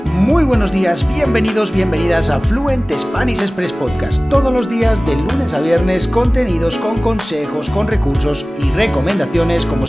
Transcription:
0.00 9.87 E6 medium
0.05 0.23 D2 medium
0.05 0.82 C#4 medium
0.05 1.95 C#4 medium
0.05 0.82 E4 medium
0.05 0.82 F#4 loud
0.05 6.21 F#5 medium
0.05 1.95 D6 medium
0.05 closed hi-hat soft
0.30 0.47 A1 medium
0.30 kick medium
0.30 closed hi-hat soft
0.53 1.19 A3 medium
0.53 1.19 C#4 medium
0.53 1.20 E4 medium
0.53 1.20 F#4 medium
0.53 kick loud
0.53 closed hi-hat medium
0.77 closed hi-hat soft
1.01 1.18 D2 medium
1.01 1.37 C#4 loud
1.01 1.37 E4 loud
1.01 1.37 F#4 loud
1.01 kick loud
1.01 closed hi-hat medium
1.25 1.42 D2 loud
1.25 1.90 A3 medium
1.25 1.91 C#4 medium
1.25 1.91 E4 medium
1.25 1.91 F#4 medium
1.25 closed hi-hat soft
1.49 clap loud
1.49 closed hi-hat medium
1.73 2.22 A1 medium
1.73 1.96 C#4 medium
1.73 1.96 E4 medium
1.73 1.97 F#4 medium
1.73 closed hi-hat soft
1.96 2.86 A3 medium
1.96 2.73 A3 medium
1.96 6.21 A3 medium
1.96 2.86 C#4 medium
1.96 2.73 E4 medium
1.96 2.86 E4 medium
1.96 2.86 G#4 medium
1.96 2.73 G#4 loud
1.96 3.85 G#5 medium
1.96 closed hi-hat medium
2.20 2.37 F#1 loud
2.20 closed hi-hat soft
2.44 kick loud
2.44 closed hi-hat medium
2.68 2.85 F#1 medium
2.68 closed hi-hat soft
2.91 3.18 A3 medium
2.91 3.39 A3 loud
2.91 3.18 C#4 medium
2.91 3.39 E4 loud
2.91 3.18 E4 medium
2.91 3.40 F#4 loud
2.91 3.18 G#4 loud
2.91 closed hi-hat medium
3.16 3.33 F#1 medium
3.16 closed hi-hat soft
3.40 clap loud
3.40 closed hi-hat medium
3.63 3.79 A3 medium
3.63 3.79 C#4 medium
3.63 3.80 E4 medium
3.63 3.80 G#4 medium
3.63 closed hi-hat soft
3.87 4.04 E1 medium
3.87 4.63 A3 medium
3.87 4.63 D4 medium
3.87 4.64 F#4 loud
3.87 closed hi-hat soft
4.11 4.28 D2 medium
4.11 kick medium
4.11 closed hi-hat soft
4.34 5.00 B3 medium
4.34 5.00 D4 medium
4.34 5.01 F#4 medium
4.34 5.01 A4 medium
4.34 kick loud
4.34 closed hi-hat medium
4.59 closed hi-hat soft
4.82 5.06 A1 loud
4.82 5.18 A3 loud
4.82 5.18 D4 loud
4.82 5.18 E4 loud
4.82 kick loud
4.82 closed hi-hat medium
5.06 5.23 B1 medium
5.06 5.71 B3 medium
5.06 5.72 D4 medium
5.06 5.72 F#4 medium
5.06 5.72 A4 medium
5.06 closed hi-hat soft
5.30 5.47 E2 loud
5.30 clap loud
5.30 closed hi-hat loud
5.53 6.13 A3 medium
5.53 6.13 D4 medium
5.53 6.14 F#4 medium
5.53 closed hi-hat soft
5.77 6.67 B3 medium
5.77 6.67 E4 medium
5.77 6.67 G#4 medium
5.77 6.67 C#5 medium
5.77 kick medium
5.77 closed hi-hat medium
6.01 6.35 A1 loud
6.01 closed hi-hat soft
6.25 7.66 A3 medium
6.25 7.66 G#5 medium
6.25 7.66 C#6 medium
6.25 kick loud
6.25 closed hi-hat medium
6.49 6.66 A1 medium
6.49 closed hi-hat soft
6.72 7.20 A3 loud
6.72 6.98 B3 medium
6.72 6.99 C#4 medium
6.72 7.20 C#4 loud
6.72 6.99 E4 medium
6.72 7.20 G#4 loud
6.72 6.99 G#4 loud
6.72 closed hi-hat medium
6.96 7.13 A1 medium
6.96 closed hi-hat soft
7.20 clap loud
7.20 closed hi-hat medium
7.43 7.60 B3 medium
7.43 7.60 C#4 medium
7.43 7.61 E4 medium
7.43 7.61 G#4 medium
7.43 closed hi-hat soft
7.67 7.85 D2 medium
7.67 8.43 C#4 medium
7.67 9.56 C#4 medium
7.67 8.44 E4 medium
7.67 8.44 F#4 loud
7.67 9.87 F#5 medium
7.67 9.56 D6 medium
7.67 closed hi-hat soft
7.91 8.08 A1 medium
7.91 kick medium
7.91 closed hi-hat soft
8.15 8.81 A3 medium
8.15 8.81 C#4 medium
8.15 8.81 E4 medium
8.15 8.82 F#4 medium
8.15 kick loud
8.15 closed hi-hat medium
8.39 closed hi-hat soft
8.62 8.80 D2 medium
8.62 8.98 C#4 loud
8.62 8.99 E4 loud
8.62 8.99 F#4 loud
8.62 kick loud
8.62 closed hi-hat medium
8.86 9.04 D2 loud
8.86 9.52 A3 medium
8.86 9.52 C#4 medium
8.86 9.53 E4 medium
8.86 9.53 F#4 loud
8.86 closed hi-hat soft
9.10 clap loud
9.10 closed hi-hat medium
9.34 9.83 A1 medium
9.34 9.58 C#4 medium
9.34 9.57 E4 medium
9.34 9.58 F#4 medium
9.34 closed hi-hat soft
9.57 9.87 A3 medium
9.57 9.87 C#4 medium
9.57 9.87 E4 medium
9.57 9.87 G#4 medium
9.57 9.87 G#4 loud
9.57 9.87 G#5 medium
9.57 closed hi-hat medium
9.82 9.87 F#1 loud
9.82 closed hi-hat soft

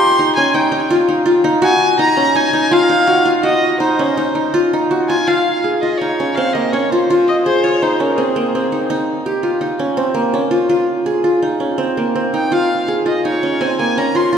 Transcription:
0.00 0.11 C#4 medium
0.00 0.19 D#4 medium
0.00 0.81 F4 medium
0.00 1.08 G4 medium
0.00 0.32 C6 loud
0.19 0.54 D#4 medium
0.36 1.92 C#4 medium
0.36 0.56 G#5 medium
0.54 0.71 D#4 medium
0.54 0.91 G5 medium
0.72 1.08 D#4 medium
0.90 1.25 F4 medium
1.09 1.44 D#4 medium
1.26 1.68 F4 medium
1.44 1.99 D#4 medium
1.62 2.77 F#4 medium
1.62 1.97 G#5 loud
1.99 2.35 D#4 medium
1.99 2.37 A#5 loud
2.17 3.71 C#4 medium
2.35 2.53 D#4 medium
2.35 2.74 G#5 medium
2.53 2.89 D#4 medium
2.71 3.13 F4 medium
2.71 3.27 F5 loud
2.89 3.80 D#4 medium
3.07 3.31 F#4 medium
3.25 3.49 F4 medium
3.43 4.60 F#4 medium
3.43 3.77 D#5 medium
3.80 4.17 D#4 medium
3.80 4.50 C5 medium
3.99 5.54 C#4 medium
4.17 4.35 D#4 medium
4.35 4.73 D#4 medium
4.54 4.97 F4 medium
4.73 6.01 D#4 medium
4.91 5.16 F#4 medium
5.09 5.27 F4 medium
5.09 5.29 G#5 medium
5.28 5.82 F4 medium
5.28 5.64 F5 medium
5.64 6.85 G#4 medium
5.81 6.92 F4 medium
5.81 5.99 D#5 medium
5.98 7.46 D#4 medium
5.98 6.37 C#5 medium
6.20 6.43 C#4 medium
6.35 6.79 C4 medium
6.35 6.54 F5 medium
6.53 8.26 A#3 medium
6.53 6.74 D#5 medium
6.72 8.00 C#4 medium
6.72 6.91 C#5 medium
6.90 7.10 F4 medium
6.90 7.63 C5 medium
7.10 7.63 F4 medium
7.28 7.36 D#5 medium
7.45 8.67 G#4 medium
7.45 7.65 C5 medium
7.63 8.98 F4 medium
7.63 7.83 C#5 medium
7.82 8.72 D#4 medium
7.82 8.02 C5 medium
8.00 8.24 C#4 medium
8.00 8.18 A#4 medium
8.16 8.55 C4 medium
8.16 8.89 G#4 medium
8.36 10.07 A#3 medium
8.55 9.85 C4 medium
8.72 8.90 D#4 medium
8.90 9.61 D#4 medium
9.26 10.52 G4 medium
9.43 10.51 F4 medium
9.61 11.05 D#4 medium
9.79 10.03 C#4 medium
9.97 10.40 C4 medium
10.14 11.86 A#3 medium
10.34 11.60 C#4 medium
10.51 10.69 F4 medium
10.69 11.24 F4 medium
11.06 12.27 G#4 medium
11.24 12.51 F4 medium
11.42 12.33 D#4 medium
11.60 11.84 C#4 medium
11.78 12.15 C4 medium
11.97 13.69 A#3 medium
12.15 13.49 C4 medium
12.34 13.25 D#4 medium
12.34 12.54 G5 medium
12.52 13.05 F4 medium
12.52 12.89 F5 medium
12.88 14.09 G#4 medium
13.06 14.15 F4 medium
13.06 13.24 D#5 medium
13.25 14.37 D#4 medium
13.25 13.62 C#5 medium
13.43 13.67 C#4 medium
13.61 14.04 C4 medium
13.61 13.78 G#5 medium
13.79 14.37 A#3 medium
13.79 13.99 G#5 medium
13.98 14.37 C#4 medium
13.98 14.18 A#5 medium
14.15 14.32 F4 medium
14.15 14.37 C6 medium
14.33 14.37 F4 medium

